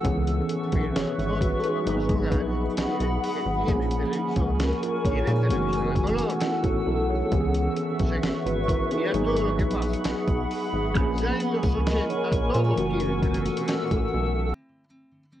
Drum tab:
HH |x-x-x-x-x-x-x-x-x-x-x---x-x-o---|x-x-x-x-x-x-x-x-x-x-xxxxx-x-----|x-x-x-x-x-x-x-x-x-x-xxxxx-x-o---|x-x-x-x-x-x-x-x-x-x-xxxxx-x-----|
SD |--------o---------------o-------|--------o---------------o-------|--------o---------------o-------|--------o---------------o-------|
BD |o-----o-----o-----o-o-----------|o-----o-----o-------o-----o-----|o-----o-----o-------o-----o-----|o-----o-----o-------o-----o-----|